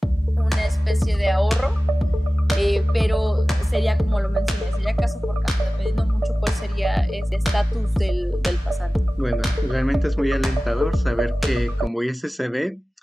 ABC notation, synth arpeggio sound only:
X:1
M:4/4
L:1/16
Q:1/4=121
K:Aphr
V:1 name="Synth arpeggio sound"
d z A d' d' d z A d' d' d z A d' d' d | z A d' d' d z A d' d' d z A d' d' d z | A d' d' d z A d' d' d z A d' d' d z A | d' d' d z A d' d' d z A d' d' d z A d' |
d' d z A d' d' d z A d' d' d z A d' d' | d z A d' d' d z A d' d' d z A d' d' d |]